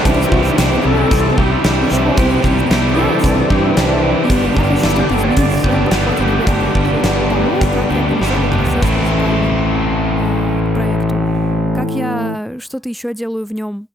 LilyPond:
<<
  \new Staff \with { instrumentName = "Tonewheel organ" } { \time 4/4 \key a \minor \tempo 4 = 107 r4. <gis' a'>4 g'16 e'16 d'8 c'8~ | c'8 r4 <gis' a'>4 g'16 e'16 d'8 d'8~ | d'8 r8 e'16 g'16 a'16 <cis'' d''>4. a'16 g'8 | <fis' g'>8 r2. r8 |
r1 | r1 | }
  \new Staff \with { instrumentName = "Tonewheel organ" } { \time 4/4 \key a \minor <e c' d'>4. r2 r8 | r4. <e c' d'>2~ <e c' d'>8 | <g b d'>4. r4 <g b d'>8 r4 | r8 <g b d'>2 <g b d'>8 r4 |
r1 | r1 | }
  \new Staff \with { instrumentName = "Overdriven electric guitar" } { \time 4/4 \key a \minor <c e g e' g'>8 <g e' g'>8 <c e g e' g'>4. <g e' g'>8 <e g e' g'>8 <g e' g'>8 | <c e g e' g'>8 <g e' g'>8 <c e g e' g'>4. <g e' g'>8 <e g e' g'>8 <g e' g'>8 | <g, d g b d' g'>8 <g b d' g'>8 <g, d g b d' g'>4. <g b d' g'>8 <g b d' g'>8 <g b d' g'>8 | <g, d g b d' g'>8 <g b d' g'>8 <g, d g b d' g'>4. <g b d' g'>8 <g b d' g'>8 <g b d' g'>8 |
<a, e a c' e'>1~ | <a, e a c' e'>1 | }
  \new Staff \with { instrumentName = "Fingered electric bass" } { \clef bass \time 4/4 \key a \minor c,8 c,8 c,8 c,8 c,8 c,8 c,8 c,8 | c,8 c,8 c,4 c,8 g,8 c,4 | g,,8 g,,8 g,,8 g,,8 g,,8 g,,8 g,,8 g,,8 | g,,8 g,,8 g,,4 g,,8 d,8 g,,4 |
a,,1~ | a,,1 | }
  \new DrumStaff \with { instrumentName = "Drums" } \drummode { \time 4/4 <hh bd>8 bd8 <hh sn>4 <hh bd>8 bd8 <hh sn>4 | <hh bd>8 bd8 <hh sn>4 <hh bd>8 bd8 <hh sn>4 | <hh bd>8 bd8 <hh sn>4 <hh bd>8 bd8 <hh sn>4 | <hh bd>8 bd8 <hh sn>4 <hh bd>4 sn16 tommh16 toml16 tomfh16 |
<cymc bd>4 r4 r4 r4 | r4 r4 r4 r4 | }
>>